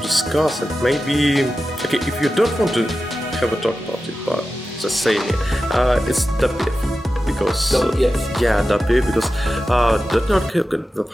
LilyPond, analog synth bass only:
\new Staff \with { instrumentName = "Analog synth bass" } { \clef bass \time 4/4 \key cis \minor \tempo 4 = 137 r8 e,8 r8 e,8 r8 e,8 r8 e,8 | r8 e,8 r8 e,8 r8 e,8 r8 e,8 | r1 | r8 cis,8 r8 cis,8 r8 cis,8 r8 cis,8 |
r8 cis,8 r8 cis,8 r8 cis,8 r8 cis,8 | r8 cis,8 r8 cis,8 r8 cis,8 r8 cis,8 | }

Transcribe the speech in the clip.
discuss, and maybe okay, if you don't want to have a talk about it, but just say me, uh, it's WPF because WPF. yeah, WPF because uh, .NET,